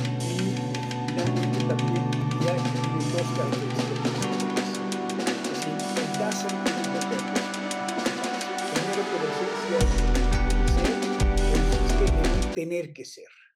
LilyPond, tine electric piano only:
\new Staff \with { instrumentName = "Tine electric piano" } { \time 4/4 \key e \minor \tempo 4 = 172 <b, a cis' d' fis'>2.~ <b, a cis' d' fis'>8 <b, a cis' d' fis'>8~ | <b, a cis' d' fis'>1~ | <b, a cis' d' fis'>2.~ <b, a cis' d' fis'>8 r8 | <g b d' fis'>1~ |
<g b d' fis'>1~ | <g b d' fis'>1~ | <g b d' fis'>2 r2 | <g b d' fis'>4. <g b d' fis''>2~ <g b d' fis''>8 |
<g b d' fis''>4. <g b d' fis'>2~ <g b d' fis'>8 | }